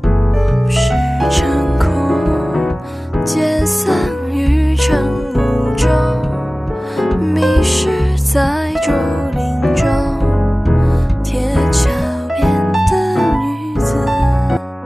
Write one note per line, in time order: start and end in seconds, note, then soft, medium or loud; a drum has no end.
0.03 0.46 F#1 medium
0.03 0.30 E3 medium
0.03 0.30 A3 medium
0.03 0.30 B3 medium
0.03 0.30 G#4 medium
0.34 0.89 G#4 medium
0.34 0.89 A4 medium
0.34 0.79 D5 medium
0.48 0.91 B1 medium
0.76 0.92 E5 medium
0.90 1.35 C#2 medium
0.90 1.22 F#5 loud
1.20 1.35 F3 medium
1.20 1.35 D4 medium
1.20 1.35 E4 medium
1.20 1.36 G#4 medium
1.20 2.22 B4 medium
1.20 2.22 D5 medium
1.20 2.20 G#5 medium
1.36 1.51 E2 medium
1.36 2.04 F3 medium
1.36 2.04 D4 medium
1.36 2.04 E4 medium
1.36 2.05 G#4 medium
1.51 1.66 D2 medium
1.66 1.80 B1 medium
1.81 2.24 F2 medium
2.09 2.51 F3 medium
2.09 2.51 D4 medium
2.09 2.51 E4 medium
2.09 2.51 G#4 medium
2.26 2.68 D2 medium
2.54 2.68 E3 medium
2.54 2.67 B3 medium
2.54 2.68 D#4 medium
2.54 2.68 F#4 medium
2.70 3.13 E2 medium
3.13 3.57 G#2 medium
3.13 3.40 E3 medium
3.13 3.40 B3 medium
3.13 3.40 D#4 medium
3.13 3.40 G#4 medium
3.58 4.01 F#2 medium
3.58 3.88 G#4 medium
3.88 4.01 D3 medium
3.88 4.01 G#3 medium
3.88 4.01 C#4 medium
3.88 4.02 E4 medium
3.88 4.03 A4 medium
4.02 4.45 E2 medium
4.02 4.22 B4 medium
4.46 4.89 C#2 medium
4.79 5.32 B4 medium
4.90 5.18 G#1 medium
4.90 5.17 D3 medium
4.90 5.17 G#3 soft
4.90 5.17 C#4 medium
4.90 5.17 F#4 medium
5.21 muted upright bass stroke soft
5.35 5.78 A1 medium
5.35 6.59 C#3 medium
5.35 6.59 A3 medium
5.35 6.59 B3 medium
5.35 6.59 G#4 medium
5.35 5.65 C#5 medium
5.66 5.79 A4 medium
5.79 6.22 B1 medium
5.79 6.09 B4 medium
6.24 6.66 C#2 medium
6.67 7.10 G#2 medium
6.67 7.39 A4 medium
6.97 7.10 F#3 medium
6.97 7.11 A3 medium
6.97 7.11 C4 medium
6.97 7.11 G#4 medium
7.11 7.54 F#2 medium
7.42 7.56 C5 loud
7.56 7.99 D#2 medium
7.56 7.83 F#3 medium
7.56 7.83 A3 medium
7.56 7.83 C4 medium
7.56 7.83 G#4 medium
7.87 8.01 A4 medium
7.99 8.43 C#2 medium
8.44 8.72 E2 medium
8.74 9.30 E5 loud
8.74 muted upright bass stroke soft
8.88 9.32 D#2 medium
8.88 9.15 D#3 medium
8.88 9.15 B3 medium
8.88 9.15 C#4 medium
8.88 9.16 E4 medium
9.32 9.76 D2 medium
9.32 9.63 F#5 medium
9.62 9.76 E3 medium
9.62 9.76 C4 medium
9.62 9.76 D4 medium
9.62 9.76 F#4 medium
9.62 9.78 D5 medium
9.77 9.93 A1 medium
9.77 9.97 E5 medium
9.91 10.05 F#1 medium
10.06 10.20 D1 medium
10.20 10.64 F#1 medium
10.20 10.48 E3 medium
10.20 10.48 C4 medium
10.20 10.48 D4 medium
10.20 10.49 G#4 medium
10.65 11.09 E1 medium
10.65 10.93 E3 medium
10.65 10.93 B3 medium
10.65 10.93 D#4 medium
10.65 10.93 G#4 medium
11.09 11.53 G#1 loud
11.55 11.69 D#2 medium
11.55 11.81 E3 medium
11.55 11.82 B3 medium
11.55 11.82 D#4 medium
11.55 11.82 G#4 medium
11.55 11.84 B4 medium
11.69 11.83 B1 medium
11.84 11.98 G#1 medium
11.84 11.99 C#5 medium
11.98 12.41 E2 medium
11.98 12.28 D#5 medium
12.30 12.43 E5 medium
12.42 12.85 F#2 medium
12.42 12.69 E3 medium
12.42 12.69 B3 medium
12.42 12.69 D#4 medium
12.42 12.69 G#4 medium
12.42 12.73 G#5 medium
12.74 12.87 A5 loud
12.86 13.29 G#2 medium
12.90 13.17 G#5 medium
13.15 13.29 C#3 medium
13.15 13.29 A3 medium
13.15 13.29 B3 medium
13.15 13.30 E4 medium
13.15 13.32 A5 medium
13.31 13.74 A2 medium
13.31 14.02 B5 medium
13.75 14.18 A1 medium
13.75 14.02 C#3 medium
13.75 14.02 A3 medium
13.75 14.02 B3 medium
13.75 14.02 G#4 medium
14.07 14.20 A5 loud
14.19 14.57 B1 medium
14.19 14.49 G#5 medium
14.49 14.57 F3 medium
14.49 14.57 B3 medium
14.49 14.57 C#4 medium
14.49 14.57 E4 medium
14.49 14.57 F#5 medium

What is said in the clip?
往事成空，解散于晨雾中。迷失在竹林中，铁桥边的女子